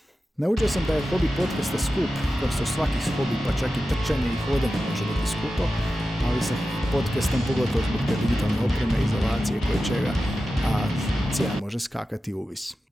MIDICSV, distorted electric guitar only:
0, 0, Header, 1, 3, 480
1, 0, Start_track
1, 0, Key_signature, 4, "minor"
1, 0, Tempo, 416089
1, 660, Time_signature, 4, 2, 24, 8
1, 13377, End_track
2, 0, Start_track
2, 0, Title_t, "Distorted electric guitar"
2, 0, Program_c, 0, 30
2, 660, Note_on_c, 0, 37, 81
2, 683, Note_on_c, 0, 44, 86
2, 702, Note_on_c, 0, 49, 94
2, 1373, Note_off_c, 0, 49, 0
2, 1378, Note_off_c, 0, 44, 0
2, 1378, Note_on_c, 0, 49, 76
2, 1395, Note_on_c, 0, 44, 75
2, 1412, Note_off_c, 0, 37, 0
2, 1417, Note_on_c, 0, 37, 60
2, 2554, Note_off_c, 0, 37, 0
2, 2567, Note_off_c, 0, 49, 0
2, 2568, Note_on_c, 0, 37, 89
2, 2576, Note_off_c, 0, 44, 0
2, 2592, Note_on_c, 0, 44, 85
2, 2613, Note_on_c, 0, 49, 93
2, 3282, Note_off_c, 0, 37, 0
2, 3282, Note_off_c, 0, 49, 0
2, 3295, Note_off_c, 0, 44, 0
2, 3296, Note_on_c, 0, 49, 79
2, 3314, Note_on_c, 0, 44, 84
2, 3341, Note_on_c, 0, 37, 73
2, 4481, Note_off_c, 0, 37, 0
2, 4486, Note_on_c, 0, 45, 84
2, 4488, Note_off_c, 0, 49, 0
2, 4497, Note_off_c, 0, 44, 0
2, 4516, Note_on_c, 0, 52, 91
2, 4531, Note_on_c, 0, 57, 101
2, 5211, Note_off_c, 0, 57, 0
2, 5216, Note_on_c, 0, 57, 76
2, 5236, Note_off_c, 0, 52, 0
2, 5241, Note_on_c, 0, 52, 81
2, 5247, Note_off_c, 0, 45, 0
2, 5252, Note_on_c, 0, 45, 66
2, 6410, Note_off_c, 0, 45, 0
2, 6410, Note_off_c, 0, 57, 0
2, 6424, Note_on_c, 0, 45, 78
2, 6446, Note_off_c, 0, 52, 0
2, 6450, Note_on_c, 0, 52, 84
2, 6470, Note_on_c, 0, 57, 96
2, 7125, Note_off_c, 0, 57, 0
2, 7134, Note_off_c, 0, 45, 0
2, 7138, Note_on_c, 0, 57, 76
2, 7147, Note_off_c, 0, 52, 0
2, 7163, Note_on_c, 0, 52, 69
2, 7184, Note_on_c, 0, 45, 69
2, 8332, Note_off_c, 0, 57, 0
2, 8344, Note_off_c, 0, 52, 0
2, 8351, Note_off_c, 0, 45, 0
2, 8356, Note_on_c, 0, 37, 97
2, 8371, Note_on_c, 0, 44, 106
2, 8463, Note_off_c, 0, 37, 0
2, 8468, Note_off_c, 0, 44, 0
2, 8476, Note_on_c, 0, 37, 66
2, 8482, Note_on_c, 0, 44, 64
2, 8585, Note_off_c, 0, 37, 0
2, 8594, Note_off_c, 0, 44, 0
2, 8599, Note_on_c, 0, 37, 63
2, 8607, Note_on_c, 0, 44, 65
2, 8715, Note_off_c, 0, 44, 0
2, 8716, Note_off_c, 0, 37, 0
2, 8729, Note_on_c, 0, 44, 69
2, 8730, Note_on_c, 0, 37, 66
2, 8826, Note_off_c, 0, 37, 0
2, 8840, Note_on_c, 0, 37, 64
2, 8841, Note_off_c, 0, 44, 0
2, 8853, Note_on_c, 0, 44, 70
2, 8956, Note_off_c, 0, 37, 0
2, 8963, Note_off_c, 0, 44, 0
2, 8971, Note_on_c, 0, 40, 83
2, 8979, Note_on_c, 0, 47, 84
2, 9074, Note_off_c, 0, 40, 0
2, 9079, Note_off_c, 0, 47, 0
2, 9093, Note_on_c, 0, 37, 66
2, 9097, Note_on_c, 0, 44, 78
2, 9192, Note_off_c, 0, 37, 0
2, 9195, Note_off_c, 0, 44, 0
2, 9205, Note_on_c, 0, 37, 70
2, 9209, Note_on_c, 0, 44, 73
2, 9303, Note_off_c, 0, 37, 0
2, 9311, Note_off_c, 0, 44, 0
2, 9317, Note_on_c, 0, 37, 69
2, 9325, Note_on_c, 0, 44, 70
2, 9426, Note_off_c, 0, 37, 0
2, 9428, Note_off_c, 0, 44, 0
2, 9440, Note_on_c, 0, 37, 68
2, 9441, Note_on_c, 0, 44, 69
2, 9548, Note_off_c, 0, 37, 0
2, 9552, Note_off_c, 0, 44, 0
2, 9562, Note_on_c, 0, 37, 92
2, 9566, Note_on_c, 0, 44, 101
2, 9665, Note_off_c, 0, 37, 0
2, 9671, Note_off_c, 0, 44, 0
2, 9679, Note_on_c, 0, 37, 56
2, 9687, Note_on_c, 0, 44, 66
2, 9783, Note_off_c, 0, 37, 0
2, 9789, Note_off_c, 0, 44, 0
2, 9797, Note_on_c, 0, 37, 65
2, 9803, Note_on_c, 0, 44, 77
2, 9986, Note_off_c, 0, 37, 0
2, 9989, Note_off_c, 0, 44, 0
2, 10037, Note_on_c, 0, 40, 92
2, 10049, Note_on_c, 0, 47, 91
2, 10146, Note_off_c, 0, 40, 0
2, 10152, Note_off_c, 0, 47, 0
2, 10266, Note_on_c, 0, 37, 71
2, 10270, Note_on_c, 0, 44, 74
2, 10375, Note_off_c, 0, 37, 0
2, 10381, Note_off_c, 0, 44, 0
2, 10389, Note_on_c, 0, 37, 73
2, 10395, Note_on_c, 0, 44, 77
2, 10500, Note_off_c, 0, 37, 0
2, 10512, Note_off_c, 0, 44, 0
2, 10514, Note_on_c, 0, 37, 62
2, 10525, Note_on_c, 0, 44, 73
2, 10616, Note_off_c, 0, 37, 0
2, 10626, Note_off_c, 0, 44, 0
2, 10630, Note_on_c, 0, 37, 95
2, 10640, Note_on_c, 0, 44, 106
2, 10726, Note_off_c, 0, 37, 0
2, 10732, Note_off_c, 0, 44, 0
2, 10740, Note_on_c, 0, 37, 72
2, 10746, Note_on_c, 0, 44, 74
2, 10936, Note_off_c, 0, 37, 0
2, 10939, Note_off_c, 0, 44, 0
2, 11096, Note_on_c, 0, 42, 84
2, 11109, Note_on_c, 0, 49, 102
2, 11214, Note_off_c, 0, 42, 0
2, 11220, Note_on_c, 0, 37, 61
2, 11221, Note_off_c, 0, 49, 0
2, 11232, Note_on_c, 0, 44, 67
2, 11327, Note_off_c, 0, 37, 0
2, 11336, Note_off_c, 0, 44, 0
2, 11341, Note_on_c, 0, 37, 71
2, 11350, Note_on_c, 0, 44, 78
2, 11454, Note_off_c, 0, 37, 0
2, 11456, Note_off_c, 0, 44, 0
2, 11467, Note_on_c, 0, 37, 64
2, 11470, Note_on_c, 0, 44, 73
2, 11587, Note_off_c, 0, 37, 0
2, 11588, Note_off_c, 0, 44, 0
2, 11598, Note_on_c, 0, 37, 52
2, 11601, Note_on_c, 0, 44, 63
2, 11706, Note_off_c, 0, 37, 0
2, 11710, Note_on_c, 0, 40, 88
2, 11713, Note_off_c, 0, 44, 0
2, 11719, Note_on_c, 0, 47, 100
2, 11821, Note_off_c, 0, 40, 0
2, 11825, Note_off_c, 0, 47, 0
2, 11833, Note_on_c, 0, 37, 72
2, 11843, Note_on_c, 0, 44, 76
2, 11949, Note_off_c, 0, 37, 0
2, 11954, Note_off_c, 0, 44, 0
2, 11966, Note_on_c, 0, 37, 69
2, 11968, Note_on_c, 0, 44, 74
2, 12065, Note_off_c, 0, 37, 0
2, 12072, Note_off_c, 0, 44, 0
2, 12079, Note_on_c, 0, 37, 70
2, 12086, Note_on_c, 0, 44, 67
2, 12186, Note_off_c, 0, 37, 0
2, 12195, Note_off_c, 0, 44, 0
2, 12200, Note_on_c, 0, 37, 97
2, 12211, Note_on_c, 0, 44, 113
2, 12305, Note_off_c, 0, 37, 0
2, 12311, Note_off_c, 0, 44, 0
2, 12325, Note_on_c, 0, 37, 61
2, 12326, Note_on_c, 0, 44, 65
2, 12426, Note_off_c, 0, 37, 0
2, 12430, Note_off_c, 0, 44, 0
2, 12439, Note_on_c, 0, 37, 63
2, 12444, Note_on_c, 0, 44, 78
2, 12552, Note_off_c, 0, 37, 0
2, 12554, Note_off_c, 0, 44, 0
2, 12576, Note_on_c, 0, 37, 69
2, 12583, Note_on_c, 0, 44, 77
2, 12679, Note_off_c, 0, 37, 0
2, 12683, Note_off_c, 0, 44, 0
2, 12695, Note_on_c, 0, 37, 69
2, 12701, Note_on_c, 0, 44, 77
2, 12793, Note_off_c, 0, 37, 0
2, 12797, Note_on_c, 0, 40, 85
2, 12802, Note_off_c, 0, 44, 0
2, 12811, Note_on_c, 0, 47, 88
2, 12903, Note_off_c, 0, 40, 0
2, 12910, Note_off_c, 0, 47, 0
2, 12923, Note_on_c, 0, 37, 65
2, 12931, Note_on_c, 0, 44, 69
2, 13025, Note_off_c, 0, 37, 0
2, 13027, Note_off_c, 0, 44, 0
2, 13039, Note_on_c, 0, 37, 73
2, 13041, Note_on_c, 0, 44, 68
2, 13127, Note_off_c, 0, 37, 0
2, 13132, Note_off_c, 0, 44, 0
2, 13141, Note_on_c, 0, 37, 66
2, 13146, Note_on_c, 0, 44, 68
2, 13250, Note_off_c, 0, 37, 0
2, 13260, Note_off_c, 0, 44, 0
2, 13264, Note_on_c, 0, 37, 70
2, 13274, Note_on_c, 0, 44, 78
2, 13375, Note_off_c, 0, 37, 0
2, 13377, Note_off_c, 0, 44, 0
2, 13377, End_track
3, 0, Start_track
3, 0, Title_t, "Muted distorted electric guitar strokes"
3, 10154, Note_on_c, 9, 29, 62
3, 10270, Note_off_c, 9, 29, 0
3, 13377, End_track
0, 0, End_of_file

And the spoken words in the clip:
Naučio sam da je hobi podcasta skup, kao što svaki hobi, pa čak i trčanje i hodanje može biti skupo, ali sa podcastom, pogotovo zbog te digitalne opreme, izolacije, koje čega, a cijena može skakati uvis.